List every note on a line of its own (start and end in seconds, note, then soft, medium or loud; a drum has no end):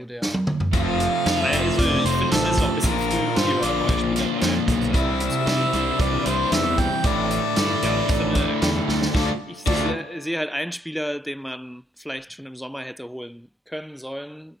0.22 snare medium
0.34 high tom medium
0.47 mid tom medium
0.60 floor tom medium
0.73 1.07 F1 medium
0.73 1.00 F2 medium
0.73 1.00 C3 medium
0.73 1.00 F3 medium
0.73 0.99 A3 medium
0.73 0.99 C4 medium
0.73 0.98 F4 medium
0.73 1.41 F5 loud
0.73 kick loud
0.73 closed hi-hat medium
0.99 1.78 F3 soft
0.99 1.77 A3 soft
0.99 1.78 C4 soft
0.99 1.79 F4 soft
0.99 closed hi-hat medium
1.26 1.43 F2 medium
1.26 2.57 F4 medium
1.26 snare loud
1.26 closed hi-hat medium
1.41 1.81 E5 loud
1.53 1.69 F1 medium
1.53 2.04 C4 medium
1.53 closed hi-hat medium
1.78 1.96 F1 medium
1.78 2.05 F2 medium
1.78 2.05 C3 medium
1.78 2.05 F3 medium
1.78 2.05 A3 medium
1.78 2.04 C4 medium
1.78 2.04 F4 medium
1.78 2.08 D5 medium
1.78 kick loud
1.78 closed hi-hat loud
2.05 2.22 F1 medium
2.05 2.29 F3 soft
2.05 2.30 A3 soft
2.05 2.30 C4 soft
2.05 2.31 F4 medium
2.05 2.31 C5 medium
2.05 closed hi-hat medium
2.31 2.65 A1 medium
2.31 2.84 F3 medium
2.31 2.84 A3 medium
2.31 2.84 C4 medium
2.31 2.83 F4 medium
2.31 2.87 A4 medium
2.31 snare loud
2.31 closed hi-hat medium
2.57 2.84 A3 medium
2.57 kick medium
2.57 closed hi-hat medium
2.84 3.18 A#1 medium
2.84 3.10 A#2 medium
2.84 3.11 D3 medium
2.84 3.10 A#3 medium
2.84 3.09 D4 medium
2.84 3.08 F4 medium
2.84 3.38 A#4 medium
2.84 kick loud
2.84 closed hi-hat medium
3.10 3.88 A#3 soft
3.10 3.89 D4 soft
3.10 3.88 F4 medium
3.10 closed hi-hat medium
3.36 3.54 G2 medium
3.36 4.68 F4 medium
3.36 3.65 C5 medium
3.36 snare loud
3.36 closed hi-hat medium
3.62 3.80 A#1 medium
3.62 4.15 D4 medium
3.62 4.16 D5 medium
3.62 closed hi-hat medium
3.88 4.23 A#1 medium
3.88 4.15 A#2 medium
3.88 4.15 D3 medium
3.88 4.15 A#3 medium
3.88 4.14 D4 medium
3.88 4.13 F4 medium
3.88 kick loud
3.88 closed hi-hat medium
4.14 4.39 A#3 soft
4.14 4.39 D4 medium
4.14 4.40 F4 medium
4.14 snare soft
4.14 closed hi-hat medium
4.39 4.59 F2 medium
4.39 4.93 D3 medium
4.39 4.95 F3 medium
4.39 4.93 A#3 medium
4.39 4.93 D4 medium
4.39 4.93 F4 medium
4.39 snare loud
4.39 closed hi-hat medium
4.68 4.94 B1 medium
4.68 4.94 A#3 medium
4.68 kick medium
4.68 closed hi-hat medium
4.92 5.28 C2 medium
4.92 5.20 C3 medium
4.92 5.20 E3 medium
4.92 5.20 G3 medium
4.92 7.04 C4 medium
4.92 5.19 D4 medium
4.92 5.18 E4 medium
4.92 5.37 E4 medium
4.92 5.37 C5 medium
4.92 5.37 D5 medium
4.92 kick loud
4.92 closed hi-hat medium
4.98 6.02 E5 loud
5.20 5.99 G3 soft
5.20 5.99 D4 soft
5.20 5.99 E4 medium
5.20 closed hi-hat medium
5.46 5.64 C3 medium
5.46 6.78 E4 medium
5.46 5.89 E4 medium
5.46 5.90 C5 medium
5.46 5.89 D5 medium
5.46 snare loud
5.46 closed hi-hat medium
5.73 5.90 C2 medium
5.73 6.25 D4 medium
5.73 closed hi-hat medium
5.99 6.16 C2 loud
5.99 6.26 C3 medium
5.99 6.25 E3 medium
5.99 6.25 G3 medium
5.99 6.25 D4 medium
5.99 6.42 E4 medium
5.99 6.23 E4 medium
5.99 6.42 C5 medium
5.99 6.28 D5 medium
5.99 6.42 D5 medium
5.99 kick loud
5.99 closed hi-hat loud
6.24 6.43 C2 medium
6.24 6.50 G3 soft
6.24 6.50 D4 medium
6.24 6.51 E4 medium
6.24 6.54 C5 medium
6.24 closed hi-hat medium
6.50 6.86 E2 medium
6.50 6.77 E3 medium
6.50 6.78 G3 medium
6.50 6.78 D4 medium
6.50 6.76 E4 medium
6.50 6.94 E4 medium
6.50 6.95 C5 medium
6.50 6.95 D5 medium
6.50 6.81 E5 loud
6.50 snare loud
6.50 closed hi-hat medium
6.78 7.05 G3 medium
6.78 7.03 D4 soft
6.78 7.03 E4 medium
6.78 7.08 G5 loud
6.78 kick medium
6.78 closed hi-hat medium
7.03 7.38 A1 loud
7.03 7.30 A2 medium
7.03 7.31 D3 medium
7.03 7.30 A3 medium
7.03 7.30 D4 medium
7.03 7.29 E4 medium
7.03 7.47 E4 medium
7.03 7.47 A4 medium
7.03 7.47 D5 medium
7.03 8.89 D5 loud
7.03 kick loud
7.03 closed hi-hat medium
7.30 7.83 A3 soft
7.30 7.82 D4 medium
7.30 7.81 E4 medium
7.30 closed hi-hat medium
7.56 7.74 G2 medium
7.56 8.88 E4 medium
7.56 8.00 E4 medium
7.56 8.00 A4 medium
7.56 8.00 D5 medium
7.56 snare loud
7.56 closed hi-hat medium
7.82 8.00 A1 medium
7.82 8.07 A3 soft
7.82 8.08 D4 medium
7.82 closed hi-hat medium
8.08 8.43 A1 medium
8.08 8.35 A2 medium
8.08 8.35 D3 medium
8.08 8.35 A3 loud
8.08 8.35 D4 medium
8.08 8.34 E4 loud
8.08 8.52 E4 medium
8.08 8.52 A4 medium
8.08 8.52 D5 loud
8.08 kick loud
8.08 closed hi-hat medium
8.35 8.60 A3 medium
8.35 8.61 D4 medium
8.35 8.62 E4 medium
8.35 kick medium
8.35 closed hi-hat medium
8.61 8.79 E2 medium
8.61 9.13 D3 medium
8.61 9.13 A3 medium
8.61 9.14 D4 medium
8.61 9.04 E4 medium
8.61 9.15 E4 medium
8.61 9.04 A4 medium
8.61 9.05 D5 medium
8.61 9.11 G5 medium
8.61 snare loud
8.61 closed hi-hat medium
8.88 9.05 D2 medium
8.88 9.13 A3 medium
8.88 snare medium
9.02 snare medium
9.14 9.29 D2 medium
9.14 9.30 D3 medium
9.14 9.30 A3 medium
9.14 9.30 D4 medium
9.14 9.30 F4 medium
9.14 9.31 F4 medium
9.14 9.31 A4 medium
9.14 9.30 A4 medium
9.14 9.30 D5 medium
9.14 kick loud
9.14 snare medium
9.66 9.91 D2 medium
9.66 9.87 D3 medium
9.66 9.88 A3 medium
9.66 9.88 D4 loud
9.66 9.92 F4 medium
9.66 9.88 F4 medium
9.66 9.91 A4 medium
9.66 9.88 A4 medium
9.66 9.91 D5 medium
9.66 kick loud
9.66 crash medium